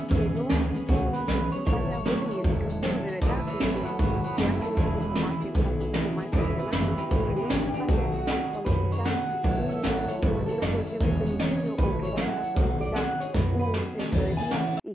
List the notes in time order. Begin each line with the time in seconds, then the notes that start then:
Already playing: E5
0.08 E2 C#3 E3 B3 C#4 G#4 B4, kick, closed hi-hat
0.35 B3 C#4 G#4 B4, closed hi-hat
0.49 D2 C#3 E3 B3 C#4 G#4 B4, snare, closed hi-hat
0.74 B3 C#4 G#4 B4, muted upright bass stroke, closed hi-hat
0.86 C#2 B3 C#4 F#4 G#4 B4, kick, closed hi-hat
1.13 B3 C#4 G#4 B4, muted upright bass stroke, closed hi-hat
1.27 B1 C#3 E3 B3 C#4 G#4 B4, snare, closed hi-hat
1.51 B3 C#4 G#4 B4 C#5, muted upright bass stroke, closed hi-hat
1.65 A1 F#3 A3 E4 A4 C#5, kick, closed hi-hat
1.91 E4 A4 C#5, closed hi-hat
2.05 F#3 A3 E4 A4 C#5, snare, closed hi-hat
2.30 E4 A4 C#5, muted upright bass stroke, closed hi-hat
2.44 E1 F#3 E4 A4 C#5, kick, closed hi-hat
2.69 E4 A4 C#5, closed hi-hat
2.83 F#3 A3 E4 A4 C#5, snare, closed hi-hat
3.08 E4 A4 C#5, muted upright bass stroke, closed hi-hat
3.22 A1 F#3 A3 E4 A4 B4 C#5 E5, kick, closed hi-hat
3.47 E4 A4 B4 C#5 E5, closed hi-hat
3.60 A1 F#3 A3 E4 A4 B4 C#5 E5, snare, closed hi-hat
3.85 E4 F#4 A4 B4 C#5, muted upright bass stroke, closed hi-hat
3.99 G#1 F#3 E4 F#4 A4 B4, kick, closed hi-hat
4.03 C#5
4.23 E4 F#4 A4 B4 C#5, muted upright bass stroke, closed hi-hat
4.37 F#1 F#3 A3 E4 A4, snare, closed hi-hat
4.41 C#5
4.61 E4 A4 C#5, muted upright bass stroke, closed hi-hat
4.65 E4
4.75 E1 C#3 E3 B3 E4 A4 B4, kick, closed hi-hat
4.79 G#4
5.00 E4 G#4 B4, closed hi-hat
5.05 B3
5.15 C#3 E3 B3 E4 G#4 B4, snare, closed hi-hat
5.40 B3 E4 G#4 B4, muted upright bass stroke, closed hi-hat
5.54 B1 B3 E4 G#4 B4, kick, closed hi-hat
5.79 B3 E4 G#4 B4, closed hi-hat
5.93 C#3 E3 B3 E4 G#4 B4, snare, closed hi-hat
6.18 B3 E4 G#4 B4, muted upright bass stroke, closed hi-hat
6.32 E1 C#3 E3 B3 E4 G#4 B4 E5, kick, closed hi-hat
6.58 B3 E4 G#4 B4 E5, muted upright bass stroke, closed hi-hat
6.71 F#1 C#3 E3 B3 E4 G#4 B4 E5, snare, closed hi-hat
6.97 B3 E4 G4 G#4 B4, muted upright bass stroke, closed hi-hat
7.10 G#1 B3 E4 G4 G#4 B4, kick, closed hi-hat
7.36 B3 E4 G4 G#4 B4, closed hi-hat
7.49 A1 C#3 E3 B3 D4 E4 G4 G#4 B4, snare, closed hi-hat
7.73 B3 D4 E4 G4 G#4 B4, muted upright bass stroke, closed hi-hat
7.88 B1 B3 D#4 F#4 G#4 A4, kick, closed hi-hat
8.12 D#4 F#4 G#4, closed hi-hat
8.26 B3 D#4 F#4 G#4, snare, closed hi-hat
8.51 D#4 F#4 G#4, muted upright bass stroke, closed hi-hat
8.65 F#2 B3 D#4 F#4 G#4 B4, kick, closed hi-hat
8.91 D#4 F#4 G#4 C#5, closed hi-hat
9.04 B3 D#4 F#4 G#4 F#5, snare, closed hi-hat
9.30 D#4 F#4 G#4, muted upright bass stroke, closed hi-hat
9.43 A1 F#3 A3 E4 A4 C#5, kick, closed hi-hat
9.68 E4 A4 C#5 E5, closed hi-hat
9.82 A1 F#3 A3 E4 A4 C#5 F#5, snare, closed hi-hat
10.07 E4 A4 C#5, muted upright bass stroke, closed hi-hat
10.21 G#1 F#3 E4 A4 B4 C#5, kick, closed hi-hat
10.46 A4 C#5, muted upright bass stroke, closed hi-hat
10.51 E4
10.61 F#1 F#3 A3 E4 A4 C#5, snare, closed hi-hat
10.86 E4 A4 C#5, muted upright bass stroke, closed hi-hat
11.00 E1 C#3 E3 B3 C#4 G#4 C#5, kick, closed hi-hat
11.26 B3 C#4 G#4 C#5, closed hi-hat
11.39 C#3 E3 B3 C#4 G#4 C#5, snare, closed hi-hat
11.64 B3 C#4 G#4 C#5, muted upright bass stroke, closed hi-hat
11.78 A1 F#3 E4 A4 B4 C#5, kick, closed hi-hat
12.02 E4 A4 C#5, closed hi-hat
12.16 F#3 A3 E4 A4 C#5 F#5, snare, closed hi-hat
12.42 E4 A4 C#5, muted upright bass stroke, closed hi-hat
12.56 B1 B3 D#4 F#4 G#4, kick, closed hi-hat
12.81 D#4 F#4 G#4 D5, closed hi-hat
12.94 B3 D#4 F#4 G#4 F#5, snare, closed hi-hat
13.20 D#4 G#4 C#5, muted upright bass stroke, closed hi-hat
13.25 F#4
13.33 F#2 B3 D#4 F#4 B4, kick, snare
13.38 G#4
13.59 D#4 F#4 G#4 B4
13.74 B3 D#4 F#4 G#4, snare
13.98 D#4 F#4 G#4, muted upright bass stroke, snare
14.11 E2 C#3 E3 B3 E4 G#4 B4, kick, ride
14.37 B3 E4 G#4 B4 G#5, muted upright bass stroke, ride
14.51 A2 C#3 E3 B3 E4 G#4 B4 F#5, snare, ride
14.76 G#4, ride